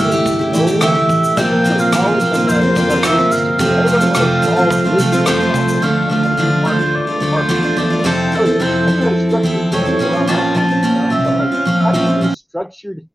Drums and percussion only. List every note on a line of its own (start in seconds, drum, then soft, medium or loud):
0.12 cross-stick soft
0.12 shaker soft
0.26 kick medium
0.26 shaker medium
0.54 shaker medium
0.68 shaker medium
0.81 cross-stick loud
0.81 shaker medium
1.09 kick medium
1.09 shaker medium
1.24 shaker medium
1.37 kick loud
1.37 shaker medium
1.65 shaker soft
1.79 shaker medium
1.93 cross-stick loud
1.93 shaker medium
2.20 shaker soft
2.34 cross-stick soft
2.34 shaker soft
2.49 shaker medium
2.76 kick medium
2.76 shaker medium
2.90 shaker medium
3.03 cross-stick loud
3.03 shaker medium
3.32 shaker medium
3.59 kick loud
3.59 shaker medium
3.87 shaker soft
4.01 shaker medium
4.15 cross-stick loud
4.15 shaker medium
4.43 shaker soft
4.70 kick medium
4.70 shaker medium
4.99 shaker medium
5.13 shaker medium
5.26 cross-stick loud
5.26 shaker medium
5.54 kick medium
5.54 shaker medium
5.68 shaker medium